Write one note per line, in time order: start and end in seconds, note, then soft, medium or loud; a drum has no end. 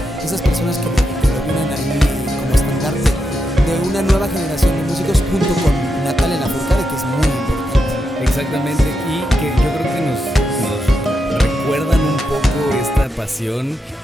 0.00 1.19 A#2 medium
0.00 1.19 C#3 medium
0.00 0.45 F3 medium
0.00 1.19 A#3 medium
0.00 0.45 C4 medium
0.00 0.45 C#4 medium
0.00 0.46 F4 medium
0.00 5.62 F4 medium
0.00 1.19 C5 medium
0.18 0.33 F5 medium
0.18 tambourine medium
0.44 0.97 A#2 medium
0.44 0.97 F3 loud
0.44 0.98 C4 medium
0.44 0.98 C#4 medium
0.44 1.00 F4 loud
0.44 0.59 C#5 medium
0.44 kick loud
0.72 tambourine medium
0.86 0.96 C5 medium
0.97 1.23 F3 medium
0.97 1.24 C4 medium
0.97 1.24 C#4 medium
0.97 1.22 F4 medium
0.97 kick loud
0.97 clap loud
1.23 5.63 C#2 medium
1.23 5.62 C#3 medium
1.23 5.63 G#3 medium
1.23 1.49 G#3 soft
1.23 1.50 C#4 medium
1.23 1.50 F4 medium
1.23 5.62 G#4 medium
1.23 1.38 A#4 medium
1.23 kick medium
1.23 tambourine medium
1.49 1.75 C#3 medium
1.49 1.76 F3 medium
1.49 1.76 G#3 medium
1.49 1.76 C#4 loud
1.49 1.75 F4 loud
1.49 1.74 C#5 loud
1.76 2.01 G#3 medium
1.76 2.01 C#4 medium
1.76 2.02 F4 medium
1.76 tambourine medium
1.91 2.16 D#5 medium
2.01 2.53 F3 medium
2.01 2.52 G#3 medium
2.01 2.53 C#4 medium
2.01 2.54 F4 medium
2.01 kick loud
2.01 clap loud
2.27 2.42 F5 medium
2.27 tambourine medium
2.53 3.05 C#3 medium
2.53 3.05 F3 loud
2.53 3.05 G#3 medium
2.53 3.06 C#4 loud
2.53 3.07 F4 medium
2.53 2.69 C#5 medium
2.53 kick loud
2.80 tambourine medium
2.95 3.05 A#4 medium
3.05 3.32 F3 medium
3.05 3.32 G#3 medium
3.05 3.31 C#4 medium
3.05 3.30 F4 medium
3.05 kick loud
3.05 clap loud
3.31 3.56 G#3 medium
3.31 3.57 C#4 medium
3.31 3.57 F4 medium
3.31 3.46 G#4 medium
3.31 tambourine medium
3.57 3.83 C#3 medium
3.57 3.84 F3 medium
3.57 3.84 G#3 medium
3.57 3.84 C#4 loud
3.57 3.82 F4 loud
3.57 3.82 C#5 loud
3.57 kick loud
3.83 4.09 G#3 soft
3.83 4.10 C#4 medium
3.83 4.10 F4 medium
3.83 tambourine medium
3.99 4.24 D#5 medium
4.10 4.62 F3 medium
4.10 4.62 G#3 medium
4.10 4.63 C#4 medium
4.10 4.63 F4 medium
4.10 kick loud
4.10 clap loud
4.36 4.51 F5 medium
4.36 tambourine medium
4.62 5.14 C#3 medium
4.62 5.13 F3 medium
4.62 5.13 G#3 medium
4.62 5.15 C#4 loud
4.62 5.16 F4 medium
4.62 4.77 C#5 medium
4.62 kick loud
4.89 tambourine medium
5.04 5.14 A#4 medium
5.14 5.40 F3 medium
5.14 5.40 G#3 medium
5.14 5.40 C#4 medium
5.14 5.38 F4 medium
5.14 kick loud
5.14 snare medium
5.39 5.66 G#3 soft
5.39 5.66 C#4 medium
5.39 5.66 F4 medium
5.39 5.65 G#4 medium
5.39 5.56 G#4 medium
5.39 snare medium
5.57 snare medium
5.66 5.92 A#2 medium
5.66 5.92 F3 medium
5.66 5.93 C4 medium
5.66 5.92 C#4 medium
5.66 6.20 F4 medium
5.66 5.91 F4 medium
5.66 5.92 C#5 loud
5.66 kick loud
5.92 6.17 C4 soft
5.92 6.17 C#4 soft
5.92 6.18 F4 medium
6.09 6.34 D#5 medium
6.17 6.44 A#2 medium
6.17 6.44 F3 medium
6.17 6.44 C4 medium
6.17 6.44 C#4 medium
6.17 6.42 F4 medium
6.17 6.43 G#4 medium
6.17 kick loud
6.17 clap loud
6.44 6.70 C4 soft
6.44 6.70 C#4 soft
6.44 6.70 F4 soft
6.44 7.24 A#4 medium
6.44 6.60 F5 medium
6.70 7.23 F3 soft
6.70 7.22 C4 medium
6.70 7.24 C#4 medium
6.70 7.24 F4 medium
6.70 6.86 C#5 medium
6.70 kick medium
7.13 7.23 C5 medium
7.23 7.49 A#2 medium
7.23 7.49 F3 medium
7.23 7.49 C4 medium
7.23 7.49 C#4 medium
7.23 7.48 F4 medium
7.23 7.76 C#5 medium
7.23 kick medium
7.23 clap loud
7.49 7.75 C4 soft
7.49 7.75 C#4 soft
7.49 7.75 F4 medium
7.49 7.64 A#4 medium
7.75 8.01 A#2 medium
7.75 8.01 F3 medium
7.75 8.02 C4 medium
7.75 8.00 C#4 medium
7.75 7.99 F4 medium
7.75 8.27 C5 medium
7.75 8.00 C#5 loud
7.75 kick loud
8.00 8.26 C4 soft
8.00 8.27 C#4 soft
8.00 8.27 F4 medium
8.16 8.41 D#5 medium
8.27 8.53 A#2 medium
8.27 8.53 F3 medium
8.27 8.53 C4 medium
8.27 8.52 C#4 medium
8.27 8.50 F4 medium
8.27 8.76 A#4 medium
8.27 kick loud
8.27 clap loud
8.52 8.78 C4 soft
8.52 8.78 C#4 soft
8.52 8.78 F4 soft
8.52 8.68 F5 medium
8.78 9.30 F3 soft
8.78 9.30 C4 medium
8.78 9.31 C#4 medium
8.78 9.31 F4 medium
8.78 9.28 A#4 loud
8.78 8.95 C#5 medium
8.78 kick medium
9.22 9.31 C5 medium
9.30 9.57 A#2 medium
9.30 9.57 F3 medium
9.30 9.57 C4 medium
9.30 9.57 C#4 medium
9.30 9.55 F4 medium
9.30 9.56 G#4 medium
9.30 kick medium
9.30 clap loud
9.56 9.83 G#3 soft
9.56 9.83 C#4 soft
9.56 9.83 F4 medium
9.56 10.32 F4 medium
9.56 9.73 A#4 medium
9.56 kick loud
9.83 10.09 C#3 medium
9.83 10.10 F3 medium
9.83 10.10 G#3 medium
9.83 10.10 C#4 medium
9.83 10.09 F4 medium
9.83 10.09 C#5 loud
10.10 10.35 G#3 soft
10.10 10.36 C#4 soft
10.10 10.36 F4 medium
10.27 10.51 D#5 medium
10.36 10.62 C#3 medium
10.36 10.62 F3 medium
10.36 10.62 G#3 medium
10.36 10.61 C#4 medium
10.36 10.60 F4 medium
10.36 10.60 G#4 medium
10.36 kick loud
10.36 clap loud
10.62 10.87 G#3 soft
10.62 10.88 C#4 medium
10.62 10.88 F4 medium
10.62 10.89 C5 medium
10.62 10.77 F5 medium
10.87 11.40 F3 medium
10.87 11.40 G#3 medium
10.87 11.41 C#4 medium
10.87 11.41 F4 medium
10.87 11.03 C#5 medium
10.87 10.95 C#5 loud
10.87 kick loud
11.06 11.29 D#5 loud
11.30 11.40 A#4 medium
11.30 11.41 D#5 loud
11.40 11.66 C#3 medium
11.40 11.66 F3 medium
11.40 11.66 G#3 medium
11.40 11.65 C#4 medium
11.40 11.64 F4 medium
11.40 11.89 C#5 medium
11.40 kick medium
11.40 clap loud
11.65 11.91 G#3 soft
11.65 11.92 C#4 soft
11.65 11.92 F4 medium
11.65 11.81 G#4 medium
11.91 12.18 C#3 medium
11.91 12.18 F3 medium
11.91 12.18 G#3 medium
11.91 12.18 C#4 medium
11.91 12.16 F4 medium
11.91 12.17 C#5 loud
11.91 12.46 C#5 medium
11.91 kick loud
12.17 12.44 G#3 soft
12.17 12.45 C#4 medium
12.17 12.44 F4 medium
12.17 clap medium
12.34 12.59 D#5 medium
12.44 12.70 C#3 medium
12.44 12.70 F3 medium
12.44 12.71 G#3 medium
12.44 12.70 C#4 medium
12.44 12.68 F4 medium
12.44 12.72 A#4 medium
12.44 kick loud
12.44 clap loud
12.70 12.95 G#3 soft
12.70 12.95 C#4 medium
12.70 12.96 F4 medium
12.70 13.04 G#4 medium
12.70 12.85 F5 medium
12.95 13.04 F3 medium
12.95 13.04 G#3 medium
12.95 13.04 C#4 medium
12.95 13.04 F4 medium
12.95 13.04 C#5 medium
12.95 kick medium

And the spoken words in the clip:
esas personas que lo, que lo vienen ahí eh, como estandarte de una nueva generación de músicos junto con Natalia Lafourcade, que es muy importante. Exactamente, y que yo creo que nos, nos recuerdan un poco esta pasión